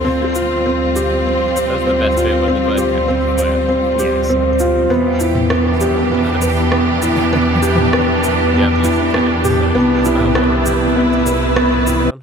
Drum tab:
SH |--x---x---x---x-|--x---x---x---x-|--x---x---x---x-|--x---x---x---x-|
SD |----------------|----------------|----r-------r---|----r-------r---|
T2 |----------------|----------------|---o------------|---o----------o-|

SH |--x---x---x---x-|
SD |----r-------r---|
T2 |---o------------|